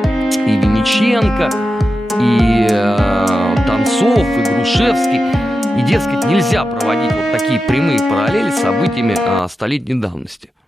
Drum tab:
HH |-x-x-x-x|-x-x-x-x|-x-x-x-x|-x-x-x-x|
BD |o-o-o-o-|o-o-o-o-|o-o-o-o-|o-o-o-o-|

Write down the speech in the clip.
и Винниченко, и э, Донцов, и Грушевский. И, дескать, нельзя проводить вот такие прямые параллели с событиями э, столетней давности.